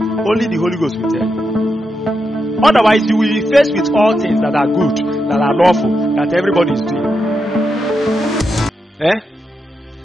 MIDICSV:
0, 0, Header, 1, 9, 480
1, 0, Start_track
1, 0, Tempo, 342857
1, 248, Time_signature, 4, 2, 24, 8
1, 12166, End_track
2, 0, Start_track
2, 0, Title_t, "Ambient pad"
2, 0, Program_c, 0, 92
2, 0, Note_on_c, 0, 57, 80
2, 0, Note_on_c, 0, 64, 72
2, 0, Note_on_c, 0, 69, 90
2, 210, Note_off_c, 0, 64, 0
2, 248, Note_on_c, 0, 62, 74
2, 4032, Note_off_c, 0, 57, 0
2, 4087, Note_on_c, 0, 76, 88
2, 7889, Note_off_c, 0, 76, 0
2, 7929, Note_on_c, 0, 74, 90
2, 11712, Note_off_c, 0, 62, 0
2, 11712, Note_off_c, 0, 69, 0
2, 11730, Note_off_c, 0, 74, 0
2, 12166, End_track
3, 0, Start_track
3, 0, Title_t, "Distorted electric guitar"
3, 0, Program_c, 1, 30
3, 12004, Note_on_c, 1, 69, 96
3, 12010, Note_on_c, 1, 64, 78
3, 12016, Note_on_c, 1, 57, 75
3, 12166, Note_off_c, 1, 57, 0
3, 12166, Note_off_c, 1, 64, 0
3, 12166, Note_off_c, 1, 69, 0
3, 12166, End_track
4, 0, Start_track
4, 0, Title_t, "Synth pluck"
4, 0, Program_c, 2, 84
4, 8, Note_on_c, 2, 64, 71
4, 203, Note_off_c, 2, 64, 0
4, 248, Note_on_c, 2, 57, 82
4, 378, Note_off_c, 2, 57, 0
4, 488, Note_on_c, 2, 57, 74
4, 566, Note_off_c, 2, 57, 0
4, 1448, Note_on_c, 2, 64, 75
4, 1643, Note_off_c, 2, 64, 0
4, 1688, Note_on_c, 2, 57, 78
4, 1766, Note_off_c, 2, 57, 0
4, 1928, Note_on_c, 2, 64, 71
4, 2123, Note_off_c, 2, 64, 0
4, 2168, Note_on_c, 2, 57, 80
4, 2298, Note_off_c, 2, 57, 0
4, 2888, Note_on_c, 2, 57, 103
4, 2966, Note_off_c, 2, 57, 0
4, 3608, Note_on_c, 2, 57, 78
4, 3803, Note_off_c, 2, 57, 0
4, 3847, Note_on_c, 2, 64, 72
4, 3978, Note_off_c, 2, 64, 0
4, 4087, Note_on_c, 2, 57, 82
4, 4218, Note_off_c, 2, 57, 0
4, 4328, Note_on_c, 2, 57, 76
4, 4406, Note_off_c, 2, 57, 0
4, 5288, Note_on_c, 2, 64, 78
4, 5483, Note_off_c, 2, 64, 0
4, 5528, Note_on_c, 2, 57, 78
4, 5606, Note_off_c, 2, 57, 0
4, 5768, Note_on_c, 2, 65, 71
4, 5963, Note_off_c, 2, 65, 0
4, 6008, Note_on_c, 2, 57, 82
4, 6138, Note_off_c, 2, 57, 0
4, 6727, Note_on_c, 2, 57, 100
4, 6806, Note_off_c, 2, 57, 0
4, 7448, Note_on_c, 2, 57, 78
4, 7526, Note_off_c, 2, 57, 0
4, 7688, Note_on_c, 2, 65, 72
4, 7883, Note_off_c, 2, 65, 0
4, 7928, Note_on_c, 2, 57, 80
4, 8058, Note_off_c, 2, 57, 0
4, 8168, Note_on_c, 2, 57, 78
4, 8246, Note_off_c, 2, 57, 0
4, 9128, Note_on_c, 2, 64, 77
4, 9323, Note_off_c, 2, 64, 0
4, 9368, Note_on_c, 2, 57, 77
4, 9446, Note_off_c, 2, 57, 0
4, 9608, Note_on_c, 2, 65, 71
4, 9803, Note_off_c, 2, 65, 0
4, 9848, Note_on_c, 2, 57, 81
4, 9978, Note_off_c, 2, 57, 0
4, 10567, Note_on_c, 2, 57, 100
4, 10646, Note_off_c, 2, 57, 0
4, 11048, Note_on_c, 2, 69, 76
4, 11126, Note_off_c, 2, 69, 0
4, 11288, Note_on_c, 2, 57, 101
4, 11418, Note_off_c, 2, 57, 0
4, 11528, Note_on_c, 2, 65, 73
4, 11658, Note_off_c, 2, 65, 0
4, 12166, End_track
5, 0, Start_track
5, 0, Title_t, "Detuned saw bass"
5, 0, Program_c, 3, 39
5, 11768, Note_on_c, 3, 33, 101
5, 11989, Note_off_c, 3, 33, 0
5, 12166, End_track
6, 0, Start_track
6, 0, Title_t, "FM bass"
6, 0, Program_c, 4, 39
6, 12008, Note_on_c, 4, 33, 96
6, 12166, Note_off_c, 4, 33, 0
6, 12166, End_track
7, 0, Start_track
7, 0, Title_t, "Impact"
7, 0, Program_c, 5, 103
7, 11768, Note_on_c, 5, 60, 78
7, 12166, Note_off_c, 5, 60, 0
7, 12166, End_track
8, 0, Start_track
8, 0, Title_t, "Riser"
8, 0, Program_c, 6, 103
8, 7928, Note_on_c, 6, 60, 74
8, 11768, Note_off_c, 6, 60, 0
8, 12166, End_track
9, 0, Start_track
9, 0, Title_t, "Drums"
9, 11759, Note_on_c, 9, 42, 85
9, 11768, Note_off_c, 9, 42, 0
9, 11768, Note_on_c, 9, 36, 119
9, 11768, Note_on_c, 9, 42, 97
9, 11768, Note_on_c, 9, 49, 101
9, 11882, Note_off_c, 9, 42, 0
9, 11882, Note_on_c, 9, 42, 41
9, 11908, Note_off_c, 9, 36, 0
9, 11908, Note_off_c, 9, 49, 0
9, 12006, Note_off_c, 9, 42, 0
9, 12006, Note_on_c, 9, 42, 67
9, 12008, Note_off_c, 9, 42, 0
9, 12008, Note_on_c, 9, 42, 72
9, 12148, Note_off_c, 9, 42, 0
9, 12166, End_track
0, 0, End_of_file